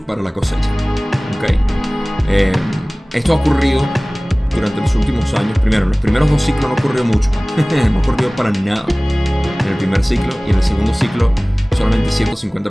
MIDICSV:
0, 0, Header, 1, 5, 480
1, 0, Start_track
1, 0, Tempo, 705882
1, 289, Time_signature, 4, 2, 24, 8
1, 8382, End_track
2, 0, Start_track
2, 0, Title_t, "Nylon-string guitar"
2, 0, Program_c, 0, 24
2, 4138, Note_on_c, 0, 71, 95
2, 4486, Note_off_c, 0, 71, 0
2, 4501, Note_on_c, 0, 68, 71
2, 4718, Note_off_c, 0, 68, 0
2, 6037, Note_on_c, 0, 65, 104
2, 6395, Note_off_c, 0, 65, 0
2, 6423, Note_on_c, 0, 65, 80
2, 6639, Note_off_c, 0, 65, 0
2, 7966, Note_on_c, 0, 71, 97
2, 8320, Note_off_c, 0, 71, 0
2, 8339, Note_on_c, 0, 68, 71
2, 8382, Note_off_c, 0, 68, 0
2, 8382, End_track
3, 0, Start_track
3, 0, Title_t, "String section"
3, 0, Program_c, 1, 48
3, 287, Note_on_c, 1, 51, 104
3, 294, Note_on_c, 1, 56, 103
3, 300, Note_on_c, 1, 59, 91
3, 307, Note_on_c, 1, 68, 115
3, 1067, Note_off_c, 1, 51, 0
3, 1071, Note_off_c, 1, 56, 0
3, 1074, Note_off_c, 1, 59, 0
3, 1077, Note_off_c, 1, 68, 0
3, 1129, Note_on_c, 1, 51, 99
3, 1136, Note_on_c, 1, 56, 93
3, 1142, Note_on_c, 1, 59, 93
3, 1148, Note_on_c, 1, 68, 112
3, 1903, Note_off_c, 1, 51, 0
3, 1906, Note_off_c, 1, 56, 0
3, 1909, Note_off_c, 1, 59, 0
3, 1912, Note_off_c, 1, 68, 0
3, 2204, Note_on_c, 1, 53, 100
3, 2210, Note_on_c, 1, 56, 93
3, 2217, Note_on_c, 1, 61, 96
3, 2224, Note_on_c, 1, 68, 113
3, 2986, Note_off_c, 1, 53, 0
3, 2989, Note_off_c, 1, 56, 0
3, 2992, Note_off_c, 1, 61, 0
3, 2996, Note_off_c, 1, 68, 0
3, 3056, Note_on_c, 1, 53, 93
3, 3063, Note_on_c, 1, 56, 79
3, 3069, Note_on_c, 1, 61, 80
3, 3075, Note_on_c, 1, 68, 101
3, 3157, Note_off_c, 1, 53, 0
3, 3164, Note_off_c, 1, 56, 0
3, 3165, Note_on_c, 1, 53, 103
3, 3169, Note_off_c, 1, 61, 0
3, 3172, Note_on_c, 1, 56, 95
3, 3177, Note_off_c, 1, 68, 0
3, 3178, Note_on_c, 1, 61, 87
3, 3185, Note_on_c, 1, 68, 114
3, 3836, Note_off_c, 1, 53, 0
3, 3840, Note_off_c, 1, 56, 0
3, 3843, Note_off_c, 1, 61, 0
3, 3846, Note_off_c, 1, 68, 0
3, 4127, Note_on_c, 1, 51, 105
3, 4134, Note_on_c, 1, 56, 105
3, 4140, Note_on_c, 1, 59, 94
3, 4146, Note_on_c, 1, 68, 117
3, 4907, Note_off_c, 1, 51, 0
3, 4911, Note_off_c, 1, 56, 0
3, 4914, Note_off_c, 1, 59, 0
3, 4917, Note_off_c, 1, 68, 0
3, 4971, Note_on_c, 1, 51, 101
3, 4977, Note_on_c, 1, 56, 92
3, 4984, Note_on_c, 1, 59, 95
3, 4991, Note_on_c, 1, 68, 118
3, 5744, Note_off_c, 1, 51, 0
3, 5747, Note_off_c, 1, 56, 0
3, 5750, Note_off_c, 1, 59, 0
3, 5753, Note_off_c, 1, 68, 0
3, 6044, Note_on_c, 1, 53, 105
3, 6050, Note_on_c, 1, 56, 91
3, 6057, Note_on_c, 1, 61, 97
3, 6063, Note_on_c, 1, 68, 115
3, 6826, Note_off_c, 1, 53, 0
3, 6829, Note_off_c, 1, 56, 0
3, 6832, Note_off_c, 1, 61, 0
3, 6835, Note_off_c, 1, 68, 0
3, 6896, Note_on_c, 1, 53, 94
3, 6902, Note_on_c, 1, 56, 80
3, 6909, Note_on_c, 1, 61, 80
3, 6915, Note_on_c, 1, 68, 104
3, 6996, Note_off_c, 1, 53, 0
3, 7003, Note_off_c, 1, 56, 0
3, 7004, Note_on_c, 1, 53, 106
3, 7009, Note_off_c, 1, 61, 0
3, 7011, Note_on_c, 1, 56, 96
3, 7016, Note_off_c, 1, 68, 0
3, 7017, Note_on_c, 1, 61, 91
3, 7024, Note_on_c, 1, 68, 110
3, 7676, Note_off_c, 1, 53, 0
3, 7679, Note_off_c, 1, 56, 0
3, 7682, Note_off_c, 1, 61, 0
3, 7686, Note_off_c, 1, 68, 0
3, 7965, Note_on_c, 1, 51, 110
3, 7972, Note_on_c, 1, 56, 104
3, 7979, Note_on_c, 1, 59, 94
3, 7986, Note_on_c, 1, 68, 123
3, 8382, Note_off_c, 1, 51, 0
3, 8382, Note_off_c, 1, 56, 0
3, 8382, Note_off_c, 1, 59, 0
3, 8382, Note_off_c, 1, 68, 0
3, 8382, End_track
4, 0, Start_track
4, 0, Title_t, "Fingered electric bass"
4, 0, Program_c, 2, 33
4, 291, Note_on_c, 2, 32, 110
4, 655, Note_off_c, 2, 32, 0
4, 1013, Note_on_c, 2, 30, 88
4, 1193, Note_off_c, 2, 30, 0
4, 1489, Note_on_c, 2, 32, 83
4, 1671, Note_off_c, 2, 32, 0
4, 2211, Note_on_c, 2, 37, 103
4, 2575, Note_off_c, 2, 37, 0
4, 2933, Note_on_c, 2, 35, 85
4, 3114, Note_off_c, 2, 35, 0
4, 3411, Note_on_c, 2, 37, 94
4, 3593, Note_off_c, 2, 37, 0
4, 3891, Note_on_c, 2, 31, 86
4, 4072, Note_off_c, 2, 31, 0
4, 4131, Note_on_c, 2, 32, 108
4, 4495, Note_off_c, 2, 32, 0
4, 4853, Note_on_c, 2, 30, 93
4, 5034, Note_off_c, 2, 30, 0
4, 5329, Note_on_c, 2, 32, 88
4, 5511, Note_off_c, 2, 32, 0
4, 6052, Note_on_c, 2, 37, 108
4, 6416, Note_off_c, 2, 37, 0
4, 6773, Note_on_c, 2, 35, 89
4, 6954, Note_off_c, 2, 35, 0
4, 7251, Note_on_c, 2, 37, 91
4, 7432, Note_off_c, 2, 37, 0
4, 7731, Note_on_c, 2, 31, 88
4, 7913, Note_off_c, 2, 31, 0
4, 7970, Note_on_c, 2, 32, 110
4, 8334, Note_off_c, 2, 32, 0
4, 8382, End_track
5, 0, Start_track
5, 0, Title_t, "Drums"
5, 289, Note_on_c, 9, 36, 114
5, 292, Note_on_c, 9, 42, 96
5, 357, Note_off_c, 9, 36, 0
5, 360, Note_off_c, 9, 42, 0
5, 427, Note_on_c, 9, 42, 56
5, 495, Note_off_c, 9, 42, 0
5, 537, Note_on_c, 9, 42, 76
5, 605, Note_off_c, 9, 42, 0
5, 657, Note_on_c, 9, 42, 60
5, 725, Note_off_c, 9, 42, 0
5, 765, Note_on_c, 9, 37, 96
5, 768, Note_on_c, 9, 38, 111
5, 776, Note_on_c, 9, 42, 79
5, 833, Note_off_c, 9, 37, 0
5, 836, Note_off_c, 9, 38, 0
5, 844, Note_off_c, 9, 42, 0
5, 903, Note_on_c, 9, 42, 55
5, 971, Note_off_c, 9, 42, 0
5, 1006, Note_on_c, 9, 42, 73
5, 1011, Note_on_c, 9, 36, 98
5, 1074, Note_off_c, 9, 42, 0
5, 1079, Note_off_c, 9, 36, 0
5, 1147, Note_on_c, 9, 42, 48
5, 1215, Note_off_c, 9, 42, 0
5, 1251, Note_on_c, 9, 42, 86
5, 1319, Note_off_c, 9, 42, 0
5, 1398, Note_on_c, 9, 42, 53
5, 1466, Note_off_c, 9, 42, 0
5, 1488, Note_on_c, 9, 36, 92
5, 1495, Note_on_c, 9, 42, 68
5, 1556, Note_off_c, 9, 36, 0
5, 1563, Note_off_c, 9, 42, 0
5, 1626, Note_on_c, 9, 42, 50
5, 1694, Note_off_c, 9, 42, 0
5, 1727, Note_on_c, 9, 37, 90
5, 1727, Note_on_c, 9, 42, 70
5, 1729, Note_on_c, 9, 38, 108
5, 1795, Note_off_c, 9, 37, 0
5, 1795, Note_off_c, 9, 42, 0
5, 1797, Note_off_c, 9, 38, 0
5, 1855, Note_on_c, 9, 42, 55
5, 1923, Note_off_c, 9, 42, 0
5, 1971, Note_on_c, 9, 42, 72
5, 2039, Note_off_c, 9, 42, 0
5, 2117, Note_on_c, 9, 42, 41
5, 2185, Note_off_c, 9, 42, 0
5, 2214, Note_on_c, 9, 42, 97
5, 2282, Note_off_c, 9, 42, 0
5, 2349, Note_on_c, 9, 42, 57
5, 2417, Note_off_c, 9, 42, 0
5, 2458, Note_on_c, 9, 42, 76
5, 2526, Note_off_c, 9, 42, 0
5, 2579, Note_on_c, 9, 42, 63
5, 2584, Note_on_c, 9, 38, 37
5, 2647, Note_off_c, 9, 42, 0
5, 2652, Note_off_c, 9, 38, 0
5, 2687, Note_on_c, 9, 37, 98
5, 2690, Note_on_c, 9, 38, 114
5, 2698, Note_on_c, 9, 42, 79
5, 2755, Note_off_c, 9, 37, 0
5, 2758, Note_off_c, 9, 38, 0
5, 2766, Note_off_c, 9, 42, 0
5, 2824, Note_on_c, 9, 42, 55
5, 2892, Note_off_c, 9, 42, 0
5, 2928, Note_on_c, 9, 42, 77
5, 2932, Note_on_c, 9, 36, 100
5, 2996, Note_off_c, 9, 42, 0
5, 3000, Note_off_c, 9, 36, 0
5, 3068, Note_on_c, 9, 42, 50
5, 3136, Note_off_c, 9, 42, 0
5, 3172, Note_on_c, 9, 42, 89
5, 3240, Note_off_c, 9, 42, 0
5, 3305, Note_on_c, 9, 36, 96
5, 3318, Note_on_c, 9, 42, 53
5, 3373, Note_off_c, 9, 36, 0
5, 3386, Note_off_c, 9, 42, 0
5, 3416, Note_on_c, 9, 42, 69
5, 3484, Note_off_c, 9, 42, 0
5, 3545, Note_on_c, 9, 42, 50
5, 3613, Note_off_c, 9, 42, 0
5, 3646, Note_on_c, 9, 37, 91
5, 3646, Note_on_c, 9, 42, 71
5, 3649, Note_on_c, 9, 38, 113
5, 3714, Note_off_c, 9, 37, 0
5, 3714, Note_off_c, 9, 42, 0
5, 3717, Note_off_c, 9, 38, 0
5, 3774, Note_on_c, 9, 42, 56
5, 3781, Note_on_c, 9, 36, 91
5, 3842, Note_off_c, 9, 42, 0
5, 3849, Note_off_c, 9, 36, 0
5, 3890, Note_on_c, 9, 42, 71
5, 3958, Note_off_c, 9, 42, 0
5, 4036, Note_on_c, 9, 42, 43
5, 4104, Note_off_c, 9, 42, 0
5, 4129, Note_on_c, 9, 36, 118
5, 4133, Note_on_c, 9, 42, 98
5, 4197, Note_off_c, 9, 36, 0
5, 4201, Note_off_c, 9, 42, 0
5, 4268, Note_on_c, 9, 42, 54
5, 4336, Note_off_c, 9, 42, 0
5, 4377, Note_on_c, 9, 42, 76
5, 4445, Note_off_c, 9, 42, 0
5, 4499, Note_on_c, 9, 42, 60
5, 4567, Note_off_c, 9, 42, 0
5, 4606, Note_on_c, 9, 37, 97
5, 4609, Note_on_c, 9, 38, 114
5, 4616, Note_on_c, 9, 42, 83
5, 4674, Note_off_c, 9, 37, 0
5, 4677, Note_off_c, 9, 38, 0
5, 4684, Note_off_c, 9, 42, 0
5, 4743, Note_on_c, 9, 42, 59
5, 4811, Note_off_c, 9, 42, 0
5, 4847, Note_on_c, 9, 42, 80
5, 4851, Note_on_c, 9, 36, 103
5, 4915, Note_off_c, 9, 42, 0
5, 4919, Note_off_c, 9, 36, 0
5, 4986, Note_on_c, 9, 42, 51
5, 5054, Note_off_c, 9, 42, 0
5, 5090, Note_on_c, 9, 42, 92
5, 5158, Note_off_c, 9, 42, 0
5, 5237, Note_on_c, 9, 42, 53
5, 5305, Note_off_c, 9, 42, 0
5, 5327, Note_on_c, 9, 36, 92
5, 5334, Note_on_c, 9, 42, 68
5, 5395, Note_off_c, 9, 36, 0
5, 5402, Note_off_c, 9, 42, 0
5, 5466, Note_on_c, 9, 42, 51
5, 5534, Note_off_c, 9, 42, 0
5, 5566, Note_on_c, 9, 37, 93
5, 5566, Note_on_c, 9, 42, 72
5, 5568, Note_on_c, 9, 38, 111
5, 5634, Note_off_c, 9, 37, 0
5, 5634, Note_off_c, 9, 42, 0
5, 5636, Note_off_c, 9, 38, 0
5, 5694, Note_on_c, 9, 42, 57
5, 5762, Note_off_c, 9, 42, 0
5, 5810, Note_on_c, 9, 42, 73
5, 5878, Note_off_c, 9, 42, 0
5, 5956, Note_on_c, 9, 42, 42
5, 6024, Note_off_c, 9, 42, 0
5, 6052, Note_on_c, 9, 42, 100
5, 6120, Note_off_c, 9, 42, 0
5, 6187, Note_on_c, 9, 42, 56
5, 6255, Note_off_c, 9, 42, 0
5, 6296, Note_on_c, 9, 42, 78
5, 6364, Note_off_c, 9, 42, 0
5, 6418, Note_on_c, 9, 42, 60
5, 6423, Note_on_c, 9, 38, 39
5, 6486, Note_off_c, 9, 42, 0
5, 6491, Note_off_c, 9, 38, 0
5, 6526, Note_on_c, 9, 37, 97
5, 6528, Note_on_c, 9, 38, 119
5, 6536, Note_on_c, 9, 42, 82
5, 6594, Note_off_c, 9, 37, 0
5, 6596, Note_off_c, 9, 38, 0
5, 6604, Note_off_c, 9, 42, 0
5, 6664, Note_on_c, 9, 42, 58
5, 6732, Note_off_c, 9, 42, 0
5, 6767, Note_on_c, 9, 42, 78
5, 6772, Note_on_c, 9, 36, 104
5, 6835, Note_off_c, 9, 42, 0
5, 6840, Note_off_c, 9, 36, 0
5, 6907, Note_on_c, 9, 42, 50
5, 6975, Note_off_c, 9, 42, 0
5, 7011, Note_on_c, 9, 42, 93
5, 7079, Note_off_c, 9, 42, 0
5, 7145, Note_on_c, 9, 36, 99
5, 7158, Note_on_c, 9, 42, 56
5, 7213, Note_off_c, 9, 36, 0
5, 7226, Note_off_c, 9, 42, 0
5, 7255, Note_on_c, 9, 42, 72
5, 7323, Note_off_c, 9, 42, 0
5, 7386, Note_on_c, 9, 42, 52
5, 7454, Note_off_c, 9, 42, 0
5, 7486, Note_on_c, 9, 37, 90
5, 7486, Note_on_c, 9, 42, 74
5, 7489, Note_on_c, 9, 38, 116
5, 7554, Note_off_c, 9, 37, 0
5, 7554, Note_off_c, 9, 42, 0
5, 7557, Note_off_c, 9, 38, 0
5, 7614, Note_on_c, 9, 42, 57
5, 7621, Note_on_c, 9, 36, 93
5, 7682, Note_off_c, 9, 42, 0
5, 7689, Note_off_c, 9, 36, 0
5, 7730, Note_on_c, 9, 42, 74
5, 7798, Note_off_c, 9, 42, 0
5, 7875, Note_on_c, 9, 42, 43
5, 7943, Note_off_c, 9, 42, 0
5, 7969, Note_on_c, 9, 36, 117
5, 7973, Note_on_c, 9, 42, 100
5, 8037, Note_off_c, 9, 36, 0
5, 8041, Note_off_c, 9, 42, 0
5, 8107, Note_on_c, 9, 42, 58
5, 8175, Note_off_c, 9, 42, 0
5, 8216, Note_on_c, 9, 42, 77
5, 8284, Note_off_c, 9, 42, 0
5, 8337, Note_on_c, 9, 42, 62
5, 8382, Note_off_c, 9, 42, 0
5, 8382, End_track
0, 0, End_of_file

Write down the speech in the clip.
para la cosecha. ¿okay? Em, esto ha ocurrido durante los últimos años. Primero, en los primeros dos ciclos no ocurrió mucho, no ocurrió para nada en el primer ciclo y en el segundo ciclo solamente 150